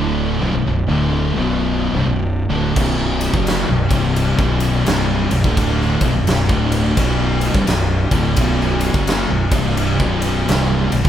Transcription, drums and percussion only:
2.76 kick, crash
3.21 ride
3.34 kick
3.47 snare, ride
3.91 kick, ride
4.16 ride
4.39 kick
4.60 ride
4.86 snare, ride
5.31 ride
5.44 kick
5.57 kick, ride
5.81 snare
6.01 kick, ride
6.27 snare, ride
6.49 kick
6.72 ride
6.97 kick, ride
7.41 ride
7.54 kick
7.67 snare, ride
8.11 kick, ride
8.36 kick, ride
8.61 snare
8.81 ride
8.94 kick
9.07 snare, ride
9.52 kick, ride
9.77 ride
10.00 kick
10.22 ride
10.49 snare, ride
10.92 ride
11.05 kick

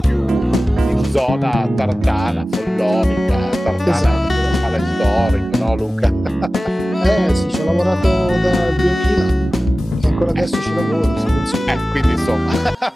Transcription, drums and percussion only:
0.04 kick, closed hi-hat, muted conga
0.29 closed hi-hat
0.53 snare, closed hi-hat, high conga
0.67 kick
0.78 kick, open hi-hat
0.92 closed hi-hat
1.03 snare, muted conga
1.17 snare
1.29 high conga
1.42 high tom
1.53 mid tom, high conga
1.78 floor tom, muted conga
1.92 floor tom
2.04 kick, closed hi-hat
2.17 snare
2.28 closed hi-hat
2.53 snare, closed hi-hat, high conga
2.78 closed hi-hat, muted conga
2.92 snare
3.03 kick, closed hi-hat, muted conga
3.28 kick, closed hi-hat
3.53 snare, closed hi-hat, high conga
3.78 closed hi-hat
4.03 kick, closed hi-hat, muted conga
4.29 closed hi-hat, muted conga
4.53 snare, closed hi-hat, high conga
4.79 closed hi-hat, muted conga, high conga
5.04 kick, closed hi-hat, muted conga
5.29 kick, closed hi-hat
5.54 snare, closed hi-hat, high conga
5.68 kick
5.79 open hi-hat
6.03 kick, closed hi-hat, muted conga
6.29 closed hi-hat, muted conga
6.54 snare, closed hi-hat, high conga
6.79 closed hi-hat, muted conga, high conga
7.04 kick, closed hi-hat, muted conga
7.29 kick, closed hi-hat
7.54 snare, closed hi-hat, high conga
7.79 closed hi-hat
8.03 kick, closed hi-hat, muted conga
8.29 closed hi-hat, muted conga
8.53 snare, closed hi-hat, high conga
8.79 closed hi-hat, muted conga, high conga
9.03 kick, closed hi-hat, muted conga
9.29 kick, closed hi-hat
9.42 high conga
9.53 snare, closed hi-hat, high conga
9.67 kick, high conga
9.78 open hi-hat, low conga
9.92 low conga
10.03 kick, closed hi-hat, muted conga
10.28 closed hi-hat, muted conga
10.42 snare
10.53 snare, closed hi-hat, high conga
10.78 closed hi-hat, muted conga, high conga
11.03 kick, closed hi-hat, muted conga
11.29 kick, closed hi-hat
11.54 snare, closed hi-hat, high conga
11.79 closed hi-hat
12.04 kick, closed hi-hat, muted conga
12.18 snare
12.29 closed hi-hat
12.54 snare, closed hi-hat, high conga

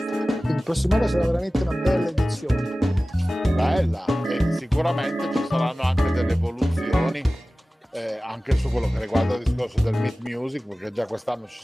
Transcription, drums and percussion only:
0.13 closed hi-hat
0.29 snare
0.44 closed hi-hat
0.60 open hi-hat
0.75 closed hi-hat
0.91 kick, closed hi-hat
1.07 closed hi-hat
1.23 closed hi-hat
1.39 closed hi-hat
1.55 snare
1.70 closed hi-hat
1.86 kick, closed hi-hat
2.01 closed hi-hat
2.18 kick, closed hi-hat
2.33 snare, closed hi-hat
2.49 kick, closed hi-hat
2.66 closed hi-hat
2.82 snare
2.97 kick, closed hi-hat
3.13 open hi-hat
3.29 closed hi-hat
3.45 kick, closed hi-hat
3.61 closed hi-hat
3.76 closed hi-hat
3.93 closed hi-hat
4.09 snare
4.24 closed hi-hat
4.40 kick, closed hi-hat
4.56 closed hi-hat
4.72 kick, closed hi-hat
4.87 snare, closed hi-hat
5.03 closed hi-hat
5.20 closed hi-hat
5.36 snare
5.52 closed hi-hat
5.66 open hi-hat
5.83 closed hi-hat
5.98 kick, closed hi-hat
6.14 closed hi-hat
6.30 closed hi-hat
6.46 closed hi-hat
6.62 snare
6.77 closed hi-hat
6.93 kick, closed hi-hat
7.09 closed hi-hat
7.25 kick, crash
8.51 kick, crash
8.68 closed hi-hat
8.83 closed hi-hat
9.00 closed hi-hat
9.15 snare
9.30 closed hi-hat
9.46 kick, closed hi-hat
9.61 closed hi-hat
9.78 kick, closed hi-hat
9.93 snare, closed hi-hat
10.09 closed hi-hat

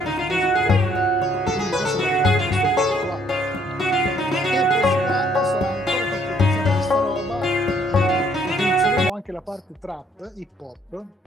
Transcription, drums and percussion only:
0.05 tabla te
0.17 tabla te
0.43 tabla te
0.69 tabla na, tabla ge
0.95 tabla te
1.22 tabla te
1.34 tabla te
1.48 tabla ke
1.61 tabla te
1.74 tabla na
1.99 tabla te
2.25 tabla na, tabla ge
2.51 tabla ge
2.77 tabla na
3.03 tabla te
3.29 tabla na
3.55 tabla ke
3.80 tabla te
3.93 tabla te
4.06 tabla ke
4.19 tabla te
4.32 tabla te
4.58 tabla te
4.83 tabla na, tabla ge
5.09 tabla te
5.35 tabla na
5.61 tabla ke
5.87 tabla na
6.14 tabla te
6.40 tabla na, tabla ge
6.65 tabla ge
6.90 tabla na
7.16 tabla te
7.42 tabla na
7.68 tabla ke
7.94 tabla na, tabla ge
8.20 tabla te
8.45 tabla te
8.72 tabla te
8.97 tabla na, tabla ge

